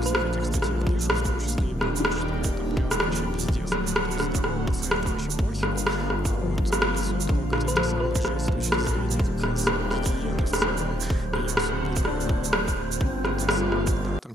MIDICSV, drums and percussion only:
0, 0, Header, 1, 2, 480
1, 0, Start_track
1, 0, Key_signature, -2, "minor"
1, 0, Tempo, 476190
1, 1593, Time_signature, 4, 2, 24, 8
1, 14305, End_track
2, 0, Start_track
2, 0, Title_t, "Drums"
2, 63, Note_on_c, 9, 82, 57
2, 148, Note_on_c, 9, 37, 98
2, 163, Note_off_c, 9, 82, 0
2, 249, Note_off_c, 9, 37, 0
2, 540, Note_on_c, 9, 82, 55
2, 543, Note_on_c, 9, 36, 94
2, 628, Note_on_c, 9, 37, 62
2, 640, Note_off_c, 9, 82, 0
2, 644, Note_off_c, 9, 36, 0
2, 728, Note_off_c, 9, 37, 0
2, 873, Note_on_c, 9, 36, 102
2, 974, Note_off_c, 9, 36, 0
2, 1019, Note_on_c, 9, 82, 55
2, 1106, Note_on_c, 9, 37, 105
2, 1120, Note_off_c, 9, 82, 0
2, 1207, Note_off_c, 9, 37, 0
2, 1258, Note_on_c, 9, 82, 39
2, 1263, Note_on_c, 9, 36, 57
2, 1359, Note_off_c, 9, 82, 0
2, 1364, Note_off_c, 9, 36, 0
2, 1494, Note_on_c, 9, 82, 54
2, 1593, Note_on_c, 9, 36, 113
2, 1595, Note_off_c, 9, 82, 0
2, 1694, Note_off_c, 9, 36, 0
2, 1826, Note_on_c, 9, 37, 65
2, 1927, Note_off_c, 9, 37, 0
2, 1975, Note_on_c, 9, 82, 59
2, 2064, Note_on_c, 9, 37, 98
2, 2076, Note_off_c, 9, 82, 0
2, 2164, Note_off_c, 9, 37, 0
2, 2458, Note_on_c, 9, 82, 54
2, 2463, Note_on_c, 9, 36, 96
2, 2559, Note_off_c, 9, 82, 0
2, 2564, Note_off_c, 9, 36, 0
2, 2792, Note_on_c, 9, 36, 101
2, 2893, Note_off_c, 9, 36, 0
2, 2937, Note_on_c, 9, 37, 70
2, 2937, Note_on_c, 9, 82, 55
2, 3025, Note_off_c, 9, 37, 0
2, 3025, Note_on_c, 9, 37, 98
2, 3037, Note_off_c, 9, 82, 0
2, 3126, Note_off_c, 9, 37, 0
2, 3177, Note_on_c, 9, 82, 42
2, 3278, Note_off_c, 9, 82, 0
2, 3418, Note_on_c, 9, 82, 54
2, 3512, Note_on_c, 9, 36, 115
2, 3519, Note_off_c, 9, 82, 0
2, 3613, Note_off_c, 9, 36, 0
2, 3749, Note_on_c, 9, 37, 66
2, 3850, Note_off_c, 9, 37, 0
2, 3903, Note_on_c, 9, 82, 61
2, 3991, Note_on_c, 9, 37, 97
2, 4003, Note_off_c, 9, 82, 0
2, 4092, Note_off_c, 9, 37, 0
2, 4144, Note_on_c, 9, 82, 33
2, 4232, Note_on_c, 9, 37, 55
2, 4244, Note_off_c, 9, 82, 0
2, 4332, Note_off_c, 9, 37, 0
2, 4382, Note_on_c, 9, 36, 97
2, 4383, Note_on_c, 9, 82, 57
2, 4475, Note_on_c, 9, 37, 62
2, 4483, Note_off_c, 9, 36, 0
2, 4484, Note_off_c, 9, 82, 0
2, 4575, Note_off_c, 9, 37, 0
2, 4711, Note_on_c, 9, 36, 100
2, 4812, Note_off_c, 9, 36, 0
2, 4863, Note_on_c, 9, 82, 60
2, 4953, Note_on_c, 9, 37, 100
2, 4964, Note_off_c, 9, 82, 0
2, 5054, Note_off_c, 9, 37, 0
2, 5102, Note_on_c, 9, 36, 58
2, 5106, Note_on_c, 9, 82, 43
2, 5202, Note_off_c, 9, 36, 0
2, 5207, Note_off_c, 9, 82, 0
2, 5346, Note_on_c, 9, 82, 57
2, 5432, Note_on_c, 9, 36, 120
2, 5447, Note_off_c, 9, 82, 0
2, 5533, Note_off_c, 9, 36, 0
2, 5675, Note_on_c, 9, 37, 65
2, 5775, Note_off_c, 9, 37, 0
2, 5824, Note_on_c, 9, 82, 61
2, 5912, Note_on_c, 9, 37, 104
2, 5925, Note_off_c, 9, 82, 0
2, 6013, Note_off_c, 9, 37, 0
2, 6150, Note_on_c, 9, 37, 54
2, 6251, Note_off_c, 9, 37, 0
2, 6302, Note_on_c, 9, 36, 100
2, 6302, Note_on_c, 9, 82, 61
2, 6402, Note_off_c, 9, 82, 0
2, 6403, Note_off_c, 9, 36, 0
2, 6632, Note_on_c, 9, 36, 106
2, 6732, Note_off_c, 9, 36, 0
2, 6779, Note_on_c, 9, 37, 74
2, 6779, Note_on_c, 9, 82, 60
2, 6873, Note_off_c, 9, 37, 0
2, 6873, Note_on_c, 9, 37, 106
2, 6880, Note_off_c, 9, 82, 0
2, 6973, Note_off_c, 9, 37, 0
2, 7023, Note_on_c, 9, 82, 45
2, 7124, Note_off_c, 9, 82, 0
2, 7263, Note_on_c, 9, 82, 59
2, 7350, Note_on_c, 9, 36, 125
2, 7364, Note_off_c, 9, 82, 0
2, 7451, Note_off_c, 9, 36, 0
2, 7590, Note_on_c, 9, 37, 64
2, 7691, Note_off_c, 9, 37, 0
2, 7741, Note_on_c, 9, 82, 61
2, 7830, Note_on_c, 9, 37, 107
2, 7842, Note_off_c, 9, 82, 0
2, 7930, Note_off_c, 9, 37, 0
2, 8218, Note_on_c, 9, 82, 59
2, 8220, Note_on_c, 9, 36, 108
2, 8312, Note_on_c, 9, 37, 60
2, 8319, Note_off_c, 9, 82, 0
2, 8321, Note_off_c, 9, 36, 0
2, 8413, Note_off_c, 9, 37, 0
2, 8549, Note_on_c, 9, 36, 113
2, 8650, Note_off_c, 9, 36, 0
2, 8701, Note_on_c, 9, 82, 58
2, 8791, Note_on_c, 9, 37, 112
2, 8802, Note_off_c, 9, 82, 0
2, 8891, Note_off_c, 9, 37, 0
2, 8938, Note_on_c, 9, 36, 64
2, 8944, Note_on_c, 9, 82, 44
2, 9039, Note_off_c, 9, 36, 0
2, 9045, Note_off_c, 9, 82, 0
2, 9181, Note_on_c, 9, 82, 60
2, 9268, Note_on_c, 9, 36, 127
2, 9282, Note_off_c, 9, 82, 0
2, 9369, Note_off_c, 9, 36, 0
2, 9510, Note_on_c, 9, 37, 60
2, 9611, Note_off_c, 9, 37, 0
2, 9660, Note_on_c, 9, 82, 62
2, 9747, Note_on_c, 9, 37, 110
2, 9761, Note_off_c, 9, 82, 0
2, 9847, Note_off_c, 9, 37, 0
2, 9990, Note_on_c, 9, 37, 52
2, 10090, Note_off_c, 9, 37, 0
2, 10137, Note_on_c, 9, 82, 59
2, 10139, Note_on_c, 9, 36, 109
2, 10238, Note_off_c, 9, 82, 0
2, 10240, Note_off_c, 9, 36, 0
2, 10470, Note_on_c, 9, 36, 117
2, 10571, Note_off_c, 9, 36, 0
2, 10618, Note_on_c, 9, 37, 68
2, 10618, Note_on_c, 9, 82, 59
2, 10704, Note_off_c, 9, 37, 0
2, 10704, Note_on_c, 9, 37, 107
2, 10719, Note_off_c, 9, 82, 0
2, 10805, Note_off_c, 9, 37, 0
2, 10858, Note_on_c, 9, 82, 43
2, 10959, Note_off_c, 9, 82, 0
2, 11094, Note_on_c, 9, 82, 58
2, 11191, Note_on_c, 9, 36, 119
2, 11194, Note_off_c, 9, 82, 0
2, 11292, Note_off_c, 9, 36, 0
2, 11426, Note_on_c, 9, 37, 58
2, 11526, Note_off_c, 9, 37, 0
2, 11577, Note_on_c, 9, 82, 59
2, 11664, Note_on_c, 9, 37, 109
2, 11678, Note_off_c, 9, 82, 0
2, 11765, Note_off_c, 9, 37, 0
2, 12058, Note_on_c, 9, 82, 57
2, 12062, Note_on_c, 9, 36, 102
2, 12146, Note_on_c, 9, 37, 57
2, 12159, Note_off_c, 9, 82, 0
2, 12163, Note_off_c, 9, 36, 0
2, 12247, Note_off_c, 9, 37, 0
2, 12303, Note_on_c, 9, 82, 31
2, 12391, Note_on_c, 9, 36, 106
2, 12403, Note_off_c, 9, 82, 0
2, 12492, Note_off_c, 9, 36, 0
2, 12542, Note_on_c, 9, 82, 55
2, 12629, Note_on_c, 9, 37, 108
2, 12643, Note_off_c, 9, 82, 0
2, 12730, Note_off_c, 9, 37, 0
2, 12781, Note_on_c, 9, 82, 43
2, 12782, Note_on_c, 9, 36, 62
2, 12882, Note_off_c, 9, 36, 0
2, 12882, Note_off_c, 9, 82, 0
2, 13022, Note_on_c, 9, 82, 58
2, 13112, Note_on_c, 9, 36, 117
2, 13123, Note_off_c, 9, 82, 0
2, 13212, Note_off_c, 9, 36, 0
2, 13352, Note_on_c, 9, 37, 58
2, 13453, Note_off_c, 9, 37, 0
2, 13503, Note_on_c, 9, 82, 58
2, 13594, Note_on_c, 9, 37, 100
2, 13604, Note_off_c, 9, 82, 0
2, 13695, Note_off_c, 9, 37, 0
2, 13831, Note_on_c, 9, 37, 50
2, 13931, Note_off_c, 9, 37, 0
2, 13980, Note_on_c, 9, 82, 55
2, 13983, Note_on_c, 9, 36, 106
2, 14081, Note_off_c, 9, 82, 0
2, 14084, Note_off_c, 9, 36, 0
2, 14305, End_track
0, 0, End_of_file